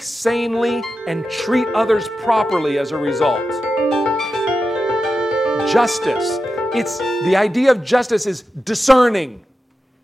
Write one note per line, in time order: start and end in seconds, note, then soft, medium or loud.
0.26 0.45 A4 medium
0.26 3.45 A4 medium
0.54 0.73 G4 soft
0.54 0.73 F5 soft
0.69 0.87 A4 medium
0.83 0.93 C6 soft
0.97 1.15 G4 soft
1.25 1.43 C5 soft
1.39 1.57 G4 soft
1.39 1.57 A#4 soft
1.53 1.71 A4 medium
1.67 1.85 F4 medium
1.67 1.85 C5 soft
1.81 1.93 A4 soft
1.95 2.13 A4 medium
2.23 2.41 G4 soft
2.23 2.41 F5 medium
2.37 2.55 A4 medium
2.51 2.62 C6 medium
2.65 2.83 G4 medium
2.93 3.12 C5 medium
3.07 3.25 G4 medium
3.07 3.25 A#4 medium
3.21 3.40 A4 medium
3.35 3.54 F4 medium
3.35 3.54 C5 medium
3.49 3.62 A4 medium
3.63 6.82 A4 medium
3.63 3.82 A4 medium
3.63 3.81 C5 medium
3.77 3.96 D4 medium
3.77 3.96 D5 medium
3.91 4.10 G4 medium
3.91 4.10 G5 medium
3.91 4.02 A5 medium
4.06 4.24 A4 medium
4.19 4.30 D6 medium
4.33 4.52 G4 medium
4.33 4.52 A4 medium
4.33 4.44 A5 medium
4.47 4.66 F4 medium
4.47 4.66 F5 medium
4.62 4.80 D5 medium
4.75 4.94 G4 medium
4.75 4.94 C5 medium
4.89 5.08 A4 medium
5.03 5.22 F4 medium
5.03 5.22 D5 medium
5.03 5.14 G5 medium
5.18 5.30 A4 soft
5.31 5.50 A4 medium
5.31 5.50 C5 medium
5.45 5.64 D4 medium
5.45 5.64 D5 medium
5.59 5.78 G4 soft
5.59 5.78 G5 medium
5.59 5.70 A5 medium
5.74 5.92 A4 medium
5.88 5.98 D6 soft
6.02 6.20 G4 medium
6.02 6.20 A4 soft
6.02 6.12 A5 medium
6.16 6.34 F4 medium
6.16 6.34 F5 medium
6.29 6.48 D5 medium
6.44 6.62 G4 soft
6.44 6.62 C5 medium
6.58 6.76 A4 medium
6.72 6.90 F4 medium
6.72 6.90 D5 medium
6.72 6.82 G5 medium
6.86 7.04 A4 soft
7.00 7.26 F4 medium
7.00 7.26 A#4 medium
7.00 7.26 A5 medium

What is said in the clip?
sanely, and treat others properly as a result. Justice. It's the idea of justice is discerning.